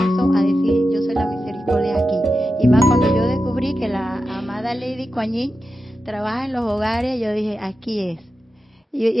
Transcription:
0.00 2.76 F#3 soft
0.00 2.19 C#6 medium
0.21 2.19 C#4 soft
0.68 1.66 A#4 soft
1.16 1.67 F#5 soft
1.16 1.64 G#5 soft
1.68 2.78 A#4 soft
1.68 1.93 F#5 medium
1.94 2.21 D#5 medium
2.24 2.81 C#5 soft
2.63 6.57 B1 soft
2.71 6.64 F#2 soft
2.78 6.71 F#3 soft
2.82 6.76 B5 medium
2.86 6.80 D#4 soft
2.94 6.88 B4 soft
3.02 6.96 C#5 soft

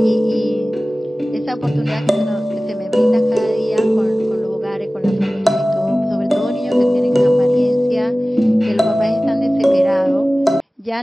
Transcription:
0.00 1.59 D3 medium
0.00 1.58 A3 soft
0.00 0.31 D4 soft
0.00 0.71 F#4 soft
0.00 1.16 A4 medium
0.31 1.18 D4 soft
0.73 1.59 F#4 medium
1.19 1.61 D4 medium
1.62 4.99 D3 medium
2.06 2.91 A3 soft
2.06 2.89 D5 medium
2.50 3.33 F#4 medium
2.92 3.77 A3 soft
2.92 3.32 B4 medium
3.34 4.18 F#4 soft
3.34 3.55 A4 medium
3.78 5.00 A3 soft
3.78 4.58 A4 medium
4.20 5.01 F#4 soft
5.04 8.33 G2 medium
5.46 7.08 D3 soft
5.46 6.32 E5 medium
5.88 6.69 B3 soft
6.30 7.91 D4 soft
6.30 6.73 D5 medium
6.70 7.52 B3 medium
6.70 6.90 B4 medium
7.12 8.33 D3 soft
7.12 7.93 B4 medium
7.54 8.35 B3 medium
8.37 10.60 A2 medium
8.79 10.44 E3 soft
8.79 9.66 E5 medium
9.22 10.04 C#4 soft
9.63 10.60 E4 soft
9.63 9.82 C#5 medium
10.06 10.60 C#4 medium
10.47 10.60 E3 soft
10.47 10.60 E5 loud

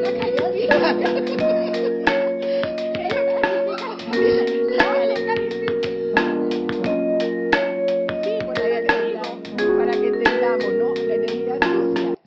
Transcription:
0.00 0.33 B1 medium
0.00 0.64 G#3 medium
0.00 0.66 B3 medium
0.00 0.68 C#4 medium
0.00 0.69 F#4 medium
0.00 1.35 B4 medium
0.05 closed hi-hat medium
0.22 kick medium
0.37 0.69 B1 medium
0.37 kick medium
0.37 closed hi-hat medium
0.68 1.21 A#1 medium
0.68 1.38 G#3 medium
0.68 1.38 B3 medium
0.68 1.39 D4 medium
0.68 cross-stick loud
0.68 closed hi-hat medium
0.73 1.40 F4 medium
1.05 cross-stick soft
1.05 closed hi-hat medium
1.26 1.38 E1 medium
1.26 closed hi-hat soft
1.34 4.05 F#3 medium
1.34 4.06 A#3 medium
1.38 1.70 D#1 loud
1.38 4.08 C#4 medium
1.38 1.70 D#5 loud
1.38 kick loud
1.38 closed hi-hat medium
1.44 4.10 F4 medium
1.73 2.04 A#4 medium
1.73 closed hi-hat medium
2.07 2.59 C#5 medium
2.07 cross-stick loud
2.07 closed hi-hat medium
2.42 3.06 F#1 medium
2.42 closed hi-hat soft
2.63 3.07 D#5 medium
2.63 kick medium
2.78 closed hi-hat medium
2.95 kick medium
3.10 3.42 F#1 medium
3.10 3.62 C#5 medium
3.10 kick medium
3.10 closed hi-hat medium
3.44 cross-stick loud
3.44 closed hi-hat medium
3.78 closed hi-hat medium
3.99 4.11 A1 medium
3.99 closed hi-hat soft
4.07 6.10 A#3 medium
4.07 6.11 B3 medium
4.13 4.43 G#1 loud
4.13 6.13 C#4 medium
4.13 4.64 A#4 medium
4.13 closed hi-hat medium
4.17 6.15 F#4 medium
4.47 closed hi-hat medium
4.68 4.80 B4 medium
4.80 5.11 C#5 medium
4.80 cross-stick loud
4.80 closed hi-hat medium
5.15 5.79 B1 medium
5.15 6.81 A#4 medium
5.15 closed hi-hat medium
5.36 kick medium
5.51 closed hi-hat medium
5.68 kick medium
5.83 6.14 B1 medium
5.83 kick medium
5.83 closed hi-hat medium
6.13 6.83 G#3 medium
6.13 6.84 B3 medium
6.13 6.84 D4 medium
6.13 cross-stick loud
6.17 6.67 A#1 loud
6.17 6.85 F4 medium
6.17 closed hi-hat medium
6.51 closed hi-hat medium
6.69 6.82 E1 medium
6.69 kick medium
6.69 closed hi-hat soft
6.79 9.50 F#3 medium
6.79 9.52 A#3 medium
6.84 7.16 D#1 loud
6.84 9.54 C#4 medium
6.84 7.16 D#5 medium
6.84 kick loud
6.84 closed hi-hat medium
6.89 9.55 F4 medium
7.20 7.50 A#4 medium
7.20 closed hi-hat medium
7.52 8.04 C#5 medium
7.52 cross-stick loud
7.52 closed hi-hat medium
7.88 8.51 F#1 medium
7.88 closed hi-hat medium
8.08 8.53 D#5 medium
8.08 kick medium
8.23 closed hi-hat medium
8.41 kick medium
8.55 8.87 F#1 medium
8.55 9.07 A#4 medium
8.55 kick medium
8.55 closed hi-hat medium
8.89 cross-stick loud
8.89 closed hi-hat medium
9.24 closed hi-hat medium
9.44 9.56 A1 medium
9.44 closed hi-hat soft
9.51 11.55 G#3 medium
9.51 11.56 B3 medium
9.58 9.89 G#1 loud
9.58 11.58 C#4 medium
9.58 9.67 F4 medium
9.58 10.09 G#4 loud
9.58 closed hi-hat medium
9.68 11.63 F#4 medium
9.93 closed hi-hat medium
10.13 10.25 A#4 medium
10.25 10.57 B4 medium
10.25 cross-stick loud
10.25 closed hi-hat medium
10.60 11.24 A#1 medium
10.60 12.15 A#4 medium
10.60 closed hi-hat soft
10.96 closed hi-hat medium
11.28 11.59 A#1 medium
11.28 closed hi-hat medium
11.60 11.81 D#1 loud
11.60 12.15 F#3 medium
11.60 12.15 A#3 medium
11.60 12.15 C#4 medium
11.60 cross-stick loud
11.60 closed hi-hat medium
11.65 12.15 F4 medium
11.83 11.95 F1 loud
11.96 12.15 E1 loud
11.96 cross-stick soft
11.96 closed hi-hat medium

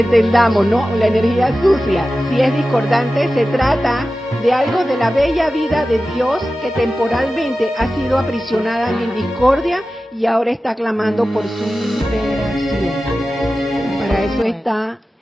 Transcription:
0.00 1.47 F#2 soft
0.00 1.47 A#3 soft
0.00 1.48 F#4 soft
0.00 1.47 A#4 soft
0.00 1.47 C#5 soft
1.50 2.17 C#2 soft
1.50 3.57 C#3 soft
1.50 3.57 C#4 soft
1.50 3.57 F4 soft
1.50 3.58 G#4 soft
1.50 3.62 D#5 soft
3.61 3.94 A#1 medium
3.61 3.69 A#2 soft
3.61 3.94 C#4 medium
3.61 3.94 F4 medium
3.61 7.78 A#4 soft
3.61 5.68 C#5 soft
3.61 taiko soft
3.96 4.04 A#2 soft
3.96 4.05 C#4 soft
3.96 4.04 D#4 soft
4.31 4.39 A#2 soft
4.31 4.40 C#4 soft
4.31 4.40 F4 soft
4.67 4.75 A#2 medium
4.67 5.00 C#4 medium
4.67 4.99 F4 medium
5.01 5.10 A#2 soft
5.01 5.09 C#4 soft
5.01 5.09 D#4 soft
5.18 taiko soft
5.71 6.04 D#2 soft
5.71 5.79 D#2 soft
5.71 6.04 A#3 soft
5.71 6.04 G4 soft
5.71 8.86 D#5 soft
6.06 6.14 D#2 soft
6.06 6.14 A#3 soft
6.06 6.14 F4 soft
6.40 6.49 D#2 soft
6.40 6.48 A#3 soft
6.40 6.48 G4 soft
6.76 6.84 D#2 soft
6.76 7.08 A#3 medium
6.76 7.08 G4 medium
7.11 7.19 D#2 soft
7.11 7.20 A#3 soft
7.11 7.20 F4 soft
7.80 8.14 F#1 soft
7.80 7.89 F#2 soft
7.80 8.14 A#3 soft
7.80 8.14 F#4 soft
7.80 9.87 A#4 soft
7.80 taiko soft
8.15 8.23 F#2 soft
8.15 8.24 A#3 soft
8.15 8.24 F4 soft
8.51 8.59 F#2 soft
8.51 8.60 A#3 soft
8.51 8.60 F#4 soft
8.85 8.93 F#2 soft
8.85 9.19 A#3 soft
8.85 9.18 F#4 soft
8.85 9.91 C#5 soft
9.20 9.28 F#2 soft
9.20 9.29 A#3 soft
9.20 9.29 F4 soft
9.39 taiko soft
9.91 cymbal swell soft
10.95 11.97 G#2 soft
10.95 11.97 G#3 soft
12.00 12.15 A#1 soft
12.00 12.10 A#1 soft
12.00 14.11 C#3 medium
12.00 14.07 C#4 medium
12.00 14.11 C#4 medium
12.00 12.34 A#4 soft
12.00 12.34 C#5 soft
12.00 14.07 F5 soft
12.00 taiko medium
12.00 impact medium
12.36 12.50 A#1 soft
12.36 12.45 A#1 soft
12.36 12.44 F4 soft
12.36 12.45 A#4 soft
12.71 12.85 A#1 soft
12.71 12.80 A#1 soft
12.71 12.80 A#4 soft
13.06 13.20 A#1 medium
13.06 13.14 A#1 medium
13.06 13.39 A#4 medium
13.06 13.39 A#4 soft
13.06 13.39 C#5 medium
13.41 13.55 A#1 soft
13.41 13.49 A#1 soft
13.41 13.50 F4 soft
13.41 13.76 G#4 soft
13.41 13.49 A#4 soft
13.75 13.90 A#1 soft
13.75 13.84 A#1 soft
13.75 13.84 A#4 soft
13.75 14.11 A#4 soft
14.10 14.25 D#2 medium
14.10 14.19 D#2 medium
14.10 14.42 C3 medium
14.10 14.42 C4 medium
14.10 14.42 A#4 soft
14.10 14.42 C5 soft
14.10 14.42 D#5 soft
14.10 14.42 G5 medium
14.10 taiko medium

